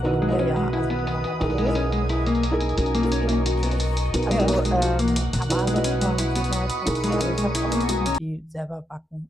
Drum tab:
HH |xxxxx-x-x-xxx-x-|xxxxx-x-x-xxx-xx|xxxxx-x-x-xxx-x-|xxxxx-x-x-xxx-xx|

HH |xxxxx-x-x-xxx-x-|xxxxx-x-x-xxx-xx|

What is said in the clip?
für Hunde. Ja, ja, also wenn man da mal Okay. so ein bisschen, ähm, gibt's Nicht viel. mein Metier. Also ähm, kann man, kann man mit Sicherheit ganz viel. Also ich habe Okay. auch Kunden, die selber backen.